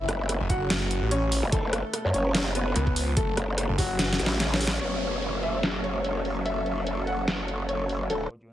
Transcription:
Already playing: grand piano E4 E5
0.09 wobble bass F#1, cross-stick, closed hi-hat
0.29 cross-stick, closed hi-hat
0.40 detuned saw bass F#1
0.50 grand piano F#4 F#5, kick, closed hi-hat
0.70 detuned saw bass F#1, snare, closed hi-hat
0.91 closed hi-hat
1.02 detuned saw bass A1
1.11 grand piano C#4 C#5, closed hi-hat
1.32 open hi-hat
1.43 wobble bass F#1
1.52 wobble bass F#1, grand piano A3 A4, kick, closed hi-hat
1.73 cross-stick, closed hi-hat
1.94 cross-stick, closed hi-hat
2.05 wobble bass F#2
2.14 wobble bass F#1, grand piano C#4 C#5, closed hi-hat
2.35 cross-stick, snare, closed hi-hat
2.55 grand piano B3 B4, closed hi-hat
2.76 detuned saw bass C#2, closed hi-hat
2.87 kick
2.96 open hi-hat
3.17 detuned saw bass F#1, grand piano A3 A4, kick, closed hi-hat
3.37 wobble bass F#1, cross-stick, closed hi-hat
3.58 cross-stick, closed hi-hat
3.69 detuned saw bass F#1
3.78 grand piano F#3 F#4, kick, open hi-hat
3.99 detuned saw bass F#1, snare, closed hi-hat
4.13 snare
4.19 wobble bass A1, closed hi-hat
4.26 snare
4.40 grand piano C#3 C#4, snare, closed hi-hat
4.54 snare
4.61 open hi-hat
4.67 snare
4.81 wobble bass F#1, supersaw synth F#3 C#4 A4, grand piano C#5, closed hi-hat, crash, downlifter
5.02 closed hi-hat
5.22 closed hi-hat
5.43 grand piano E5, closed hi-hat
5.63 snare, closed hi-hat
5.84 grand piano C#5, closed hi-hat
6.04 closed hi-hat
6.25 closed hi-hat
6.46 grand piano E5, closed hi-hat
6.66 closed hi-hat
6.87 closed hi-hat
7.07 grand piano F#5, closed hi-hat
7.28 snare, closed hi-hat
7.48 closed hi-hat
7.69 grand piano C#5, closed hi-hat
7.89 closed hi-hat
8.10 wobble bass D1, supersaw synth D3 A3 F#4, grand piano A4, closed hi-hat

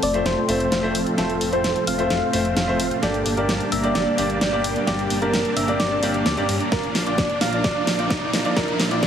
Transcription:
Already playing: string section F3 C4 A4, riser
0.03 detuned saw bass F1, supersaw synth A3 C4 F4 C5 A5, soft synth lead D5, open hi-hat
0.14 grand piano A3 C4 F4 C5, closed hi-hat
0.26 detuned saw bass F1, soft synth lead C5, snare, closed hi-hat
0.37 supersaw synth A3 C4 F4 C5 G5
0.48 detuned saw bass F1, grand piano A3 C4 F4 C5, open hi-hat
0.60 closed hi-hat
0.72 detuned saw bass F1, supersaw synth A3 C4 F4 C5 F5, soft synth lead C5, snare, closed hi-hat
0.83 detuned saw bass F1, grand piano A3 C4 F4 C5
0.95 detuned saw bass F1, open hi-hat
1.07 closed hi-hat
1.18 detuned saw bass F1, grand piano A3 C4 F4 C5, supersaw synth A3 C4 F4 C5 F5, soft synth lead A4, snare, closed hi-hat
1.30 closed hi-hat
1.41 detuned saw bass F1, open hi-hat
1.52 detuned saw bass F1, grand piano A3 C4 F4 C5, supersaw synth A3 C4 F4 C5 G5, soft synth lead C5, closed hi-hat
1.64 detuned saw bass F1, snare, closed hi-hat
1.76 closed hi-hat
1.87 detuned saw bass F1, supersaw synth A3 C4 F4 C5 A5, soft synth lead F5, open hi-hat
1.98 grand piano A3 C4 F4 C5, closed hi-hat
2.10 detuned saw bass F1, soft synth lead F5, snare, closed hi-hat
2.22 supersaw synth A3 C4 F4 C5 G5
2.33 detuned saw bass F1, grand piano A3 C4 F4 C5, open hi-hat
2.45 closed hi-hat
2.56 detuned saw bass F1, supersaw synth A3 C4 F4 C5 F5, soft synth lead F5, snare, closed hi-hat
2.68 detuned saw bass F1, grand piano A3 C4 F4 C5
2.80 detuned saw bass F1, open hi-hat
2.91 closed hi-hat
3.02 detuned saw bass G1, string section G3 A#3 D4, grand piano A#3 D4 G4 D5, supersaw synth A#3 D4 G4 D5 G5, soft synth lead A4, snare, closed hi-hat
3.14 closed hi-hat
3.26 detuned saw bass G1, open hi-hat
3.37 detuned saw bass G1, grand piano A#3 D4 G4 D5, supersaw synth A#3 D4 G4 D5 A5, soft synth lead A#4, closed hi-hat
3.49 detuned saw bass G1, snare, closed hi-hat
3.60 closed hi-hat
3.72 detuned saw bass G1, supersaw synth A#3 D4 G4 D5 A#5, soft synth lead E5, open hi-hat
3.83 grand piano A#3 D4 G4 D5, closed hi-hat
3.95 detuned saw bass G1, soft synth lead D5, snare, closed hi-hat
4.07 supersaw synth A#3 D4 G4 D5 A5
4.17 detuned saw bass G1, grand piano A#3 D4 G4 D5, open hi-hat
4.30 closed hi-hat
4.41 detuned saw bass G1, supersaw synth A#3 D4 G4 D5 G5, soft synth lead D5, snare, closed hi-hat
4.52 detuned saw bass G1, grand piano A#3 D4 G4 D5
4.64 detuned saw bass G1, open hi-hat
4.76 closed hi-hat
4.87 detuned saw bass G1, grand piano A#3 D4 G4 D5, supersaw synth A#3 D4 G4 D5 G5, soft synth lead G4, snare, closed hi-hat
4.99 closed hi-hat
5.10 detuned saw bass G1, open hi-hat
5.21 detuned saw bass G1, grand piano A#3 D4 G4 D5, supersaw synth A#3 D4 G4 D5 A5, soft synth lead A#4, closed hi-hat
5.34 detuned saw bass G1, snare, closed hi-hat
5.45 closed hi-hat
5.57 detuned saw bass G1, supersaw synth A#3 D4 G4 D5 A#5, soft synth lead E5, open hi-hat
5.67 grand piano A#3 D4 G4 D5, closed hi-hat
5.80 detuned saw bass G1, soft synth lead D5, snare, closed hi-hat
5.91 supersaw synth A#3 D4 G4 D5 A5
6.02 detuned saw bass G1, grand piano A#3 D4 G4 D5, supersaw synth A#3 D4 G4 D5 F5, open hi-hat
6.14 closed hi-hat
6.26 detuned saw bass D2, soft synth lead D5, snare, closed hi-hat
6.37 detuned saw bass G1, grand piano A#3 D4 G4 D5, supersaw synth A#3 D4 G4 D5 A#5, closed hi-hat
6.49 detuned saw bass G2, open hi-hat
6.60 closed hi-hat
6.71 detuned saw bass A#1, string section F3 A#3, grand piano A#3 D4 F4 D5, supersaw synth A#3 D4 F4 D5 F5, soft synth lead A#4, kick, snare, closed hi-hat
6.83 closed hi-hat
6.95 detuned saw bass A#1, snare, open hi-hat
7.06 detuned saw bass A#1, grand piano A#3 D4 F4 D5, supersaw synth A#3 D4 F4 D5 G5, soft synth lead D5, closed hi-hat
7.18 detuned saw bass A#1, kick, snare, closed hi-hat
7.30 closed hi-hat
7.41 detuned saw bass A#1, supersaw synth A#3 D4 F4 D5 A#5, soft synth lead F5, snare, open hi-hat
7.52 grand piano A#3 D4 F4 D5, closed hi-hat
7.64 detuned saw bass A#1, grand piano A#3 D4 F4 D5, supersaw synth A#3 D4 F4 D5 F5, soft synth lead D5, kick, snare, closed hi-hat
7.87 detuned saw bass A#1, snare, open hi-hat
7.99 grand piano A#3 D4 F4 D5, supersaw synth A#3 D4 F4 D5 G5, closed hi-hat
8.10 detuned saw bass A#1, soft synth lead D5, kick, snare, closed hi-hat
8.22 detuned saw bass A#1
8.33 detuned saw bass A#1, supersaw synth A#3 D4 F4 D5 A#5, snare, open hi-hat
8.45 grand piano A#3 D4 F4 D5, closed hi-hat
8.56 detuned saw bass A#1, grand piano A#3 D4 F4 D5, supersaw synth A#3 D4 F4 D5 F5, soft synth lead A#4, kick, snare, closed hi-hat
8.68 closed hi-hat
8.80 detuned saw bass A#1, snare, open hi-hat
8.91 detuned saw bass A#1, grand piano A#3 D4 F4 D5, supersaw synth A#3 D4 F4 D5 G5, soft synth lead D5, closed hi-hat
9.03 detuned saw bass A#1, kick, snare, closed hi-hat

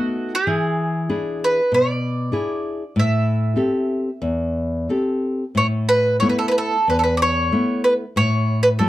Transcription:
Already playing: nylon-string guitar A3 B3 D#4, mandolin F#4
0.35 mandolin G#4
0.47 nylon-string guitar E3
1.09 nylon-string guitar D4 E4 G#4
1.44 mandolin B4
1.72 nylon-string guitar B2, mandolin D5
2.32 nylon-string guitar D4 E4 G#4
2.96 nylon-string guitar A2, mandolin E5
3.56 nylon-string guitar C4 G4 A4
4.22 nylon-string guitar E2
4.89 nylon-string guitar C4 G4 A4
5.55 nylon-string guitar A2, mandolin C#5
5.89 mandolin B4
6.20 nylon-string guitar A3 B3 E4, mandolin C#5
6.29 mandolin B4
6.39 mandolin A4
6.48 mandolin B4
6.58 mandolin A4
6.88 nylon-string guitar E2, mandolin B4
6.99 mandolin A4
7.04 mandolin B4
7.17 mandolin D5
7.22 mandolin C#5
7.52 nylon-string guitar A3 B3 E4
7.84 mandolin B4
8.16 nylon-string guitar A2, mandolin C#5
8.63 mandolin B4
8.79 nylon-string guitar F#3 A3 E4, mandolin A4

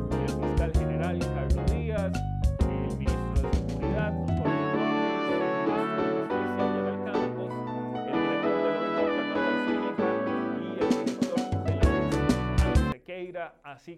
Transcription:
Already playing: grand piano A#2, tonewheel organ D3 G#3 C4 F4 G#4 C5
0.10 fingered electric bass C2, grand piano D4 F4 G#4 A#4, cross-stick, closed hi-hat
0.28 fingered electric bass D2, cross-stick, closed hi-hat
0.42 grand piano D4 F4 G#4 A#4
0.57 kick, closed hi-hat
0.74 fingered electric bass D#2, grand piano D#3 D#4 F4 F#4 C#5, kick, closed hi-hat
1.03 fingered electric bass F2, closed hi-hat
1.21 fingered electric bass C#2, grand piano D#4 F4 F#4 C5, cross-stick, closed hi-hat
1.50 tonewheel organ F3 F#3 C#4, kick, closed hi-hat
1.57 grand piano D#4 F4 F#4 G#4
1.68 fingered electric bass D#2, kick, closed hi-hat
1.96 fingered electric bass F2, grand piano D#5, closed hi-hat
2.13 fingered electric bass G1, grand piano F#5, cross-stick, closed hi-hat
2.42 grand piano C#5, kick, closed hi-hat
2.59 fingered electric bass G#1, grand piano G#2 C4 F#4 G#4 A#4, tonewheel organ F#3 A#3 C4, kick, closed hi-hat
2.90 fingered electric bass C2, closed hi-hat
3.06 fingered electric bass A#1, grand piano C4 F#4 G#4 C5, kick, cross-stick, closed hi-hat
3.36 kick, closed hi-hat
3.43 grand piano C4 F#4 G#4 A#4
3.52 fingered electric bass A1, grand piano A2, tonewheel organ G3 B3 C#4, kick, snare
3.68 snare
3.82 fingered electric bass C#2, grand piano C#4 E4 G4 A4 A5
3.91 high tom
3.99 fingered electric bass E2, grand piano G5 A5, mid tom
4.28 grand piano E5 F#5, floor tom
4.37 floor tom
4.45 grand piano D3 C#4 D4 E4 F#4 A4, tonewheel organ D3 F#3 A3 E4 A4, horn section C#4 E4 F#4 C#5
4.73 grand piano A3 D4 E4 F#4 A4, horn section D4 F#4 A4 D5
5.28 grand piano C#4 D4 E4 F#4 B4
5.39 horn section C#4 E4 F#4 C#5
5.66 horn section A3 C#4 F#4 A4, grand piano C#4 D4 E4 F#4 A4
5.98 grand piano C#4 D4 E4 F#4 A4
6.14 horn section A3 A4
6.30 grand piano G2 B3 D4 F#4 G4 B4, tonewheel organ G3 B3 D4 F#4 A#4, horn section B3 D4 F#4 B4
6.36 tonewheel organ B4
6.59 grand piano G3 B3 D4 F#4 D5
7.14 grand piano B3 D4 F#4 G4 A4
7.21 grand piano B2, tonewheel organ A3 B3 D4 F#4 B4
7.28 tonewheel organ D#4
7.50 grand piano B5
7.67 tonewheel organ F#4 B4, grand piano A5
7.95 tonewheel organ A4 D#5, grand piano F#5
8.13 grand piano E3 B3 D4 E4 G#4 B4, tonewheel organ G#3 B3 D4 E4 A#4, horn section D4 G#4 B4 D5
8.19 tonewheel organ B4
8.42 grand piano B3 D4 E4 G#4 B4, horn section E4 G#4 B4 E5
8.96 grand piano B3 D4 E4 G#4 B4
9.07 horn section D4 G#4 B4 D5
9.35 grand piano B3 D4 E4 G#4 C#5, horn section B3 D4 G#4 B4
9.67 grand piano B3 D4 E4 G#4 B4
9.81 horn section B3 B4
9.98 grand piano A2 B3 C#4 E4 G4 A4, tonewheel organ G3 B3 C4 E4 A4, horn section C#4 E4 G4 C#5
10.04 tonewheel organ C#4
10.26 grand piano B3 C#4 E4 G4 B4
10.81 grand piano B3 C#4 E4 G4 A4
10.90 snare
11.06 snare
11.19 grand piano C#5, snare
11.36 grand piano F#5, snare
11.52 floor tom
11.65 grand piano E5, floor tom
11.81 fingered electric bass D2, grand piano D3 B3 D4 E4 F#4 A4, tonewheel organ F#3 B3 D4 E4 A4, horn section C#4 E4 F#4 C#5, kick, closed hi-hat
12.11 fingered electric bass C#2, grand piano B3 D4 E4 F#4 A4, horn section D4 F#4 B4 D5, clap, closed hi-hat
12.29 fingered electric bass B1, snare, closed hi-hat
12.58 horn section D4 D5, kick, clap, closed hi-hat
12.65 grand piano B3 D4 E4 F#4 B4
12.74 fingered electric bass D2, grand piano D3, tonewheel organ E3 A3 C4 D4 A4, horn section C4 F#4 A4 C5, kick, closed hi-hat
12.81 tonewheel organ F#3

